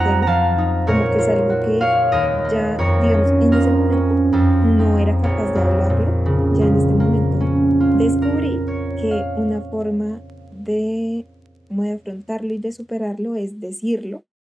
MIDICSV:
0, 0, Header, 1, 2, 480
1, 0, Start_track
1, 0, Key_signature, -5, "minor"
1, 0, Tempo, 613497
1, 683, Time_signature, 3, 2, 24, 8
1, 1659, Tempo, 668151
1, 2139, Tempo, 727273
1, 2619, Tempo, 817439
1, 3099, Tempo, 886263
1, 3579, Tempo, 849858
1, 5979, Tempo, 864553
1, 7960, End_track
2, 0, Start_track
2, 0, Title_t, "Harp"
2, 0, Program_c, 0, 46
2, 0, Note_on_c, 0, 41, 65
2, 0, Note_on_c, 0, 63, 53
2, 0, Note_on_c, 0, 65, 49
2, 0, Note_on_c, 0, 72, 68
2, 0, Note_on_c, 0, 75, 58
2, 0, Note_on_c, 0, 77, 89
2, 0, Note_on_c, 0, 78, 65
2, 0, Note_on_c, 0, 82, 90
2, 145, Note_off_c, 0, 65, 0
2, 165, Note_off_c, 0, 82, 0
2, 174, Note_on_c, 0, 82, 62
2, 207, Note_off_c, 0, 77, 0
2, 209, Note_on_c, 0, 53, 54
2, 211, Note_on_c, 0, 81, 80
2, 216, Note_on_c, 0, 77, 56
2, 254, Note_off_c, 0, 82, 0
2, 448, Note_off_c, 0, 63, 0
2, 457, Note_on_c, 0, 63, 58
2, 681, Note_on_c, 0, 46, 65
2, 686, Note_on_c, 0, 73, 82
2, 691, Note_on_c, 0, 70, 66
2, 701, Note_off_c, 0, 41, 0
2, 702, Note_off_c, 0, 81, 0
2, 703, Note_off_c, 0, 78, 0
2, 707, Note_off_c, 0, 75, 0
2, 708, Note_off_c, 0, 72, 0
2, 709, Note_off_c, 0, 63, 0
2, 927, Note_on_c, 0, 65, 50
2, 1171, Note_on_c, 0, 66, 44
2, 1402, Note_off_c, 0, 77, 0
2, 1403, Note_off_c, 0, 65, 0
2, 1411, Note_on_c, 0, 65, 52
2, 1414, Note_off_c, 0, 73, 0
2, 1414, Note_on_c, 0, 77, 80
2, 1423, Note_on_c, 0, 73, 62
2, 1587, Note_off_c, 0, 66, 0
2, 1658, Note_on_c, 0, 75, 83
2, 1660, Note_off_c, 0, 70, 0
2, 1662, Note_on_c, 0, 39, 60
2, 1669, Note_on_c, 0, 70, 58
2, 1678, Note_off_c, 0, 46, 0
2, 1678, Note_off_c, 0, 53, 0
2, 1680, Note_off_c, 0, 65, 0
2, 1680, Note_off_c, 0, 77, 0
2, 1685, Note_off_c, 0, 73, 0
2, 1895, Note_on_c, 0, 58, 48
2, 2136, Note_off_c, 0, 70, 0
2, 2137, Note_on_c, 0, 41, 59
2, 2139, Note_on_c, 0, 73, 76
2, 2145, Note_on_c, 0, 70, 56
2, 2157, Note_off_c, 0, 75, 0
2, 2158, Note_off_c, 0, 39, 0
2, 2370, Note_on_c, 0, 61, 48
2, 2613, Note_off_c, 0, 70, 0
2, 2620, Note_on_c, 0, 70, 74
2, 2623, Note_on_c, 0, 63, 40
2, 2627, Note_on_c, 0, 65, 51
2, 2851, Note_off_c, 0, 61, 0
2, 2858, Note_on_c, 0, 61, 48
2, 3026, Note_off_c, 0, 63, 0
2, 3090, Note_off_c, 0, 41, 0
2, 3095, Note_off_c, 0, 65, 0
2, 3095, Note_on_c, 0, 41, 54
2, 3100, Note_on_c, 0, 69, 58
2, 3101, Note_on_c, 0, 65, 43
2, 3116, Note_off_c, 0, 73, 0
2, 3117, Note_off_c, 0, 58, 0
2, 3118, Note_off_c, 0, 70, 0
2, 3119, Note_off_c, 0, 61, 0
2, 3346, Note_on_c, 0, 60, 39
2, 3350, Note_on_c, 0, 63, 43
2, 3588, Note_on_c, 0, 34, 57
2, 3589, Note_on_c, 0, 73, 50
2, 3596, Note_off_c, 0, 41, 0
2, 3597, Note_off_c, 0, 69, 0
2, 3600, Note_off_c, 0, 60, 0
2, 3602, Note_off_c, 0, 63, 0
2, 3767, Note_on_c, 0, 41, 46
2, 3962, Note_on_c, 0, 46, 50
2, 4165, Note_on_c, 0, 49, 46
2, 4366, Note_on_c, 0, 53, 49
2, 4583, Note_on_c, 0, 58, 47
2, 4813, Note_on_c, 0, 61, 45
2, 5032, Note_off_c, 0, 65, 0
2, 5039, Note_on_c, 0, 65, 44
2, 5274, Note_on_c, 0, 70, 45
2, 5525, Note_off_c, 0, 73, 0
2, 5531, Note_on_c, 0, 73, 38
2, 5776, Note_on_c, 0, 77, 36
2, 5790, Note_off_c, 0, 34, 0
2, 5970, Note_off_c, 0, 41, 0
2, 6162, Note_off_c, 0, 46, 0
2, 6361, Note_off_c, 0, 49, 0
2, 6521, Note_off_c, 0, 53, 0
2, 6735, Note_off_c, 0, 58, 0
2, 6960, Note_off_c, 0, 61, 0
2, 7183, Note_off_c, 0, 65, 0
2, 7263, Note_off_c, 0, 70, 0
2, 7264, Note_off_c, 0, 77, 0
2, 7268, Note_off_c, 0, 73, 0
2, 7960, End_track
0, 0, End_of_file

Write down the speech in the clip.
tema, como que es algo que ya, digamos, en ese momento no era capaz de hablarlo, ya en este momento descubrí que una forma de, como de afrontarlo y de superarlo es decirlo,